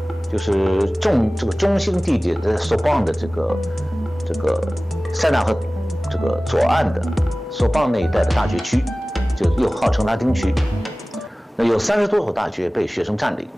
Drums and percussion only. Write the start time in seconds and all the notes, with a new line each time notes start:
0.10 cross-stick
0.24 closed hi-hat
0.38 closed hi-hat
0.52 cross-stick, closed hi-hat
0.66 cross-stick
0.81 closed hi-hat
0.95 closed hi-hat
1.37 closed hi-hat
1.51 closed hi-hat
1.94 cross-stick, closed hi-hat
1.98 closed hi-hat
2.03 closed hi-hat
2.08 closed hi-hat
2.22 closed hi-hat
2.36 cross-stick
2.57 closed hi-hat
2.64 closed hi-hat
2.79 cross-stick, closed hi-hat
2.93 cross-stick
3.07 closed hi-hat
3.14 closed hi-hat
3.63 closed hi-hat
3.78 closed hi-hat
4.06 cross-stick
4.20 closed hi-hat
4.34 closed hi-hat
4.48 cross-stick, closed hi-hat
4.53 cross-stick, closed hi-hat
4.58 cross-stick
4.63 cross-stick, closed hi-hat
4.67 cross-stick, closed hi-hat
4.72 cross-stick
4.77 closed hi-hat
4.91 closed hi-hat
5.05 cross-stick, closed hi-hat
5.10 closed hi-hat
5.14 closed hi-hat
5.19 cross-stick, closed hi-hat
5.24 closed hi-hat
5.29 closed hi-hat
5.40 closed hi-hat
5.48 closed hi-hat
5.62 closed hi-hat
5.90 closed hi-hat
6.04 closed hi-hat
6.47 cross-stick, closed hi-hat
6.56 cross-stick
6.61 closed hi-hat
6.65 cross-stick
7.03 cross-stick, closed hi-hat
7.08 cross-stick
7.13 cross-stick
7.17 kick, cross-stick, closed hi-hat
7.22 cross-stick
7.27 cross-stick
7.31 closed hi-hat
7.60 kick, closed hi-hat
7.74 closed hi-hat
8.16 cross-stick
8.23 closed hi-hat
8.30 kick, snare, closed hi-hat
8.59 struck metal
8.73 kick, closed hi-hat
8.87 closed hi-hat
9.08 closed hi-hat
9.15 cross-stick, struck metal
9.30 closed hi-hat
9.44 kick, closed hi-hat
9.58 cross-stick, closed hi-hat
9.63 closed hi-hat
9.67 closed hi-hat
9.72 cross-stick, closed hi-hat
9.77 closed hi-hat
9.81 closed hi-hat
9.86 kick, closed hi-hat
10.00 closed hi-hat
10.43 cross-stick, closed hi-hat
10.57 kick, snare
10.85 struck metal
10.99 closed hi-hat
11.07 closed hi-hat
11.14 closed hi-hat
11.21 closed hi-hat